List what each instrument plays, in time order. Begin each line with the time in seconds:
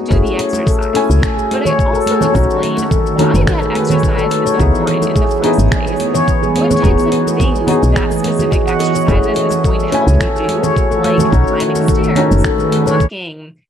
Already playing: felt piano B3 D#4 F#4 G#4
0.08 fm bass F#1, felt piano A3 C#4 E4 G#4, handpan F#4, kick, shaker
0.26 shaker
0.38 analog synth pad F#4, handpan C#5, closed hi-hat
0.44 analog synth pad A3
0.53 high bongo, high conga, shaker
0.66 handpan A4, kick, shaker
0.82 shaker
0.93 felt piano A3 C#4 E4 G#5, handpan C#5, closed hi-hat
1.09 fm bass C#2, analog synth pad C#5, high conga, shaker
1.22 handpan A4, finger snap, kick, shaker
1.37 handpan G#4, shaker
1.51 closed hi-hat, high bongo, high conga
1.65 handpan C#5, low conga, shaker
1.79 kick, shaker
1.93 handpan A4, shaker
2.06 closed hi-hat, high conga
2.21 handpan C#5, high bongo, high conga, low conga, shaker
2.32 fm bass B1, analog synth pad D#3, felt piano A3 C#4 D#4 F#4, handpan F#4, kick, shaker
2.50 shaker
2.63 handpan C#5, closed hi-hat
2.77 high bongo, high conga, shaker
2.91 handpan A4, kick, low conga, shaker
3.06 shaker
3.15 felt piano A3, analog synth pad B4, low conga
3.19 felt piano C#4 D#4 F#4, handpan C#5, closed hi-hat
3.34 fm bass F#1, high conga, shaker
3.47 handpan A4, finger snap, kick, shaker
3.62 handpan G#4, high bongo, high conga, shaker
3.75 closed hi-hat, high bongo, high conga
3.90 handpan C#5, low conga, shaker
4.03 kick, high bongo, shaker
4.18 handpan A4, shaker
4.31 closed hi-hat, high bongo
4.46 handpan C#5, shaker
4.58 fm bass C#2, analog synth pad E3, felt piano B3 D#4 E4 G#4, handpan F#4, kick, shaker
4.75 shaker
4.87 handpan C#5, closed hi-hat
4.92 analog synth pad G#4
5.00 analog synth pad B3 C#5, high bongo, high conga, shaker
5.15 handpan G#4, kick, shaker
5.31 shaker
5.42 felt piano B3 D#4 E4 G#4, handpan C#5, closed hi-hat
5.58 fm bass G#1, high conga, shaker
5.71 handpan G#4, finger snap, kick, shaker
5.86 handpan G#4, shaker
6.00 closed hi-hat, high bongo, high conga
6.14 handpan C#5, low conga, shaker
6.28 kick, shaker
6.43 handpan G#4, shaker
6.55 closed hi-hat, high conga
6.71 handpan C#5, high bongo, high conga, low conga, shaker
6.82 fm bass E1, felt piano B3 D#4 F#4 G#4, handpan F#4, kick, shaker
6.99 shaker
7.12 handpan C#5, closed hi-hat
7.27 high bongo, high conga, shaker
7.40 handpan G#4, analog synth pad D#5, kick, low conga, shaker
7.55 shaker
7.66 felt piano B3 D#4 F#4 G#4, handpan C#5, closed hi-hat, low conga
7.82 fm bass B1, high conga, shaker
7.96 handpan G#4, finger snap, kick, shaker
8.10 handpan G#4, high bongo, high conga, shaker
8.23 handpan C#5, closed hi-hat, high bongo, high conga
8.39 handpan F#4, low conga, shaker
8.52 handpan F#4, kick, high bongo, shaker
8.67 handpan F#5, shaker
8.79 closed hi-hat, high bongo
8.95 handpan C#5, shaker
9.07 fm bass F#1, felt piano A3 C#4 E4 G#4, handpan F#4, kick, shaker
9.23 shaker
9.34 analog synth pad A3, handpan C#5, closed hi-hat
9.50 high bongo, high conga, shaker
9.59 analog synth pad F#4
9.64 handpan A4, kick, shaker
9.80 shaker
9.90 felt piano A3 C#4 E4, handpan C#5, closed hi-hat
9.94 felt piano G#5
10.07 fm bass C#2, analog synth pad C#5, high conga, shaker
10.20 handpan A4, finger snap, kick, shaker
10.35 handpan G#4, shaker
10.48 closed hi-hat, high bongo, high conga
10.63 handpan C#5, low conga, shaker
10.76 kick, shaker
10.91 handpan A4, shaker
11.04 closed hi-hat, high conga
11.18 handpan C#5, high bongo, high conga, low conga, shaker
11.30 fm bass B1, analog synth pad D#3, felt piano A3 C#4 D#4, handpan F#4, kick, shaker
11.34 felt piano F#4
11.47 shaker
11.60 handpan C#5, closed hi-hat
11.75 high bongo, high conga, shaker
11.88 handpan A4, kick, low conga, shaker
12.04 shaker
12.15 felt piano A3 C#4 D#4 F#4, handpan C#5, closed hi-hat, low conga
12.31 fm bass F#1, analog synth pad B4, high conga, shaker
12.44 handpan A4, finger snap, kick, shaker
12.58 handpan G#4, high bongo, high conga, shaker
12.72 closed hi-hat, high bongo, high conga
12.86 handpan C#5, low conga, shaker
13.00 kick, high bongo, shaker